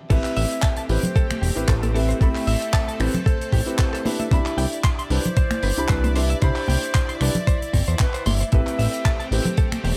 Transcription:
0.10 A1 A3 C4 E4 G4 A4 B4 E5, kick, closed hi-hat, crash
0.24 clap, closed hi-hat
0.36 A1 E5, open hi-hat
0.51 closed hi-hat
0.62 A5, kick, clap, closed hi-hat
0.77 A5, closed hi-hat
0.89 A1 C4 E4 G4 B4 C5, open hi-hat
1.03 closed hi-hat, low conga
1.16 A4, kick, closed hi-hat
1.30 finger snap, closed hi-hat, high conga
1.42 E1 G4, open hi-hat
1.55 A1 C4 E4 G4 B4, closed hi-hat
1.68 A1 A4 C5, kick, clap, closed hi-hat
1.83 A4, closed hi-hat, high conga
1.94 C4 E4 G4 A4 B4 E5, open hi-hat
2.09 C5, closed hi-hat
2.20 A1 C4 E4 G4 A4 E5 B5, kick, closed hi-hat
2.35 clap, open hi-hat
2.47 A1 E5, open hi-hat
2.62 closed hi-hat
2.73 A5, finger snap, kick, clap, closed hi-hat
2.88 A5, closed hi-hat
2.99 A1 C4 E4 G4 B4 C5, finger snap, open hi-hat
3.14 closed hi-hat, low conga
3.26 A4, kick, closed hi-hat
3.41 closed hi-hat
3.52 A1 G4, kick, open hi-hat
3.66 C4 E4 G4 B4, closed hi-hat
3.79 A4 C5, kick, clap, closed hi-hat
3.93 A4, clap, closed hi-hat
4.05 D4 E4 G4 B4 C5 D5 E5, open hi-hat, high conga
4.20 E5, closed hi-hat, high conga
4.31 C2 D4 E4 G4 C5 E5 B5, kick, closed hi-hat
4.46 clap, closed hi-hat
4.57 C2 G5, open hi-hat
4.73 closed hi-hat
4.84 C6, kick, clap, closed hi-hat
4.99 C6, closed hi-hat
5.10 C2 D4 E4 G4 B4 C5, open hi-hat
5.25 closed hi-hat, low conga
5.37 C5, kick, closed hi-hat
5.51 finger snap, closed hi-hat, high conga
5.63 G1 B4, open hi-hat
5.77 C2 D4 E4 G4 B5, closed hi-hat
5.88 C2 B4 C5, kick, clap, closed hi-hat
6.04 C5, closed hi-hat, high conga
6.15 D4 E4 G4 B4 C5 E5, open hi-hat
6.30 E5, closed hi-hat
6.41 C2 D4 E4 G4 C5 B5, kick, closed hi-hat
6.56 clap, open hi-hat
6.68 C2 G5, open hi-hat, high conga
6.83 closed hi-hat
6.95 C6, finger snap, kick, clap, closed hi-hat
7.09 C6, closed hi-hat
7.21 C2 D4 E4 G4 B4 D5, finger snap, open hi-hat
7.35 closed hi-hat, low conga
7.47 C5, kick, closed hi-hat
7.62 closed hi-hat
7.73 G1 C4, kick, open hi-hat
7.88 E2 C5, closed hi-hat
7.99 C4 B4, kick, clap, closed hi-hat
8.14 C5, clap, closed hi-hat
8.26 G1 E5 C6, open hi-hat, high conga
8.41 C5, closed hi-hat, high conga
8.52 A1 A3 C4 E4 G4 A4 B4 E5, kick, closed hi-hat
8.67 clap, closed hi-hat
8.79 A1 E5, open hi-hat
8.94 closed hi-hat
9.05 A5, kick, clap, closed hi-hat
9.20 A5, closed hi-hat
9.31 A1 C4 E4 G4 B4 C5, open hi-hat
9.45 closed hi-hat, low conga
9.57 A4, kick, closed hi-hat
9.72 finger snap, closed hi-hat, high conga
9.84 E1 G4, open hi-hat

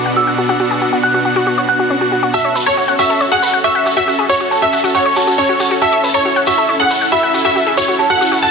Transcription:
Already playing: B2 B3 D4 F#4 F#5
0.06 F#5
0.16 F#4 E6
0.27 F#5
0.38 F#4, closed hi-hat
0.49 F#4
0.60 F#4, closed hi-hat
0.71 G#4
0.82 F#4
0.93 F#4
1.03 F#4 F#6
1.14 F#4
1.25 F#4
1.36 F#4
1.47 F#4
1.58 C#5
1.69 F#4 F#6, closed hi-hat
1.79 F#4, closed hi-hat
1.90 C#4
2.01 F#4
2.12 F#4, closed hi-hat
2.23 F#4
2.34 C#4 F#4 A4 E5 A5 E6, shekere
2.45 C#5
2.56 B4, shekere
2.66 A4 C#5 C#6, shekere
2.77 F#4, shekere
2.88 F#5
2.99 F#4 E5 C#6 E6, shekere
3.10 A4, shekere
3.21 C#5, shekere
3.32 G#4 F#5 F#6
3.43 B4, shekere
3.53 F#5
3.64 F#4 E5 C#6 E6, shekere
3.75 F#5
3.86 F#4, shekere
3.97 F#4 E5 E6, shekere
4.08 F#4, shekere
4.19 G#4
4.29 F#4 C#5 C#6, shekere
4.40 F#4, shekere
4.51 F#4 A5, closed hi-hat, shekere
4.62 F#4 E5 E6
4.73 F#4, shekere
4.84 F#4, shekere
4.94 F#4 C#5 C#6, shekere
5.06 C#5
5.16 F#4 A5, closed hi-hat, shekere
5.27 F#4, shekere
5.38 C#4 C#5 C#6, shekere
5.49 F#4
5.60 F#4, shekere
5.71 F#4, shekere
5.81 E4 F#4 E5 A5 E6, shekere
5.93 C#5
6.03 B4, closed hi-hat, shekere
6.13 A4 C#5 C#6, shekere
6.25 F#4, shekere
6.36 F#5
6.47 F#4 E5 C#6 E6, shekere
6.57 A4, shekere
6.69 C#5, shekere
6.80 G#4 F#5 F#6
6.90 B4, shekere
7.01 F#5, shekere
7.12 F#4 E5 B5 E6, shekere
7.23 F#5
7.34 F#4, closed hi-hat, shekere
7.44 F#4 E5 E6, shekere
7.56 F#4, shekere
7.67 G#4
7.77 F#4 C#5 C#6, shekere
7.88 F#4, closed hi-hat, shekere
7.99 F#4 A5, closed hi-hat, shekere
8.10 F#4 F#5 F#6
8.21 F#4, closed hi-hat, shekere
8.32 F#4, closed hi-hat, shekere
8.42 F#4 A5 A6, shekere

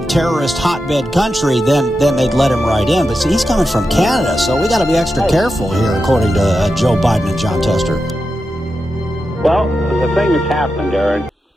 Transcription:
Already playing: F3 A3 C4 F4 G4 G5
0.08 C2 F4 F5
1.02 A3 F4 A4 A5
1.88 D3
1.92 A3
1.96 D4
2.01 D4 F4 D5
2.05 D2 F3 A3 D5 D6
2.53 A3 F4 A5
2.98 D2
3.20 C5 C6
3.43 A3 F4 D5 A5 D6
3.64 E5 E6
3.88 D2 F3 A3 D4 F4 F5 F6
4.35 A3 F4 A5
4.80 D2
5.26 A3 F4 A5
5.53 E3
5.58 G3 C4
5.66 E1 G4
5.70 E2 E3 G3 C4 G4 E5 C6 E6
5.92 G5 G6
6.15 G3 G4 F5 C6 F6
6.37 E5 E6
6.41 E5
6.59 E1 E2 D5 D6
6.64 D5
7.06 G3 G4 C6
7.49 E1 E2 C4 G4 C5 C6
7.54 E3 G3 C5
7.98 G3 G4 C6
8.44 E1 E2
8.90 G3 G4 C6
9.19 D3
9.23 F3
9.28 F4
9.32 D2 D4 F4 A#4
9.36 D2 F3 A#3 A#4 A#5
9.85 F3 A#4 D6
10.31 D2
10.78 F3 G4 A#4 G5 D6
11.11 C3
11.15 A3
11.20 C4
11.24 C5

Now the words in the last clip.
terrorist hotbed country, then then they'd let him right in. But see, he's coming from Canada, so we got to be extra right. careful here, according to uh, Joe Biden and Jon Tester. Well, the thing that's happened, Aaron,